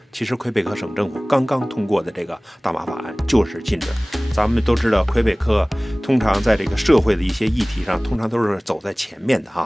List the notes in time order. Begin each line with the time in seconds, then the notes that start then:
0.66 B3 D#4 F#4 G#4
1.15 B3 D#4 F#4 G#4
1.61 B3 D#4 F#4 G#4
2.87 B3 D#4 F#4 G#4
3.19 C#2 B3 C#4 E4 G#4, kick
3.68 B1, kick
3.82 snare, clap
4.14 C#2 B3 C#4 E4 G#4, snare, clap
4.31 kick
4.45 C#2
4.77 snare
4.95 B1
5.08 cross-stick
5.40 C#2
5.71 A1 A3 C#4 E4 G#4, kick
6.21 G#1 A3 C#4 E4 G#4
6.35 snare, clap
6.66 A1 A3 C#4 E4 G#4, kick
6.98 A1, kick
7.29 snare
7.47 G#1, kick
7.61 cross-stick, snare, clap
7.92 A1 A3 C#4 E4 G#4